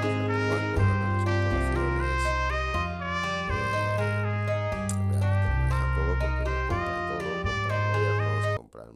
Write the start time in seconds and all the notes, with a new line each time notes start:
Already playing: G#2 G#4
0.02 D#3 G#3 C4 D#4 G#4
0.28 A#4
0.51 D#3 G#3 C4 D#4 G#4
0.76 G2 G4 C5, muted steel-string acoustic guitar stroke
1.00 F3 G3 C4 F4
1.25 G3 C4 D4 F4 G4
1.50 C2 C3 F3 G3 C4 F4
1.74 G3 C4 F4 A#4
2.01 C5
2.25 D#4
2.50 G4 D#5
2.74 F2 F4
3.00 D5
3.23 G3
3.48 G#2 C5
3.73 D#4
3.98 G#3 A#4
4.24 G#4
4.47 D#4
4.72 G2 G4
5.22 D4 G4
5.46 C2
5.71 C4 A#4
6.20 D#4
6.46 G4 C5
6.70 F2 F4 D#5
7.20 G3 D5
7.44 G#2 D5
7.69 D#4 C5
7.94 G#3
8.20 D#5
8.43 D#4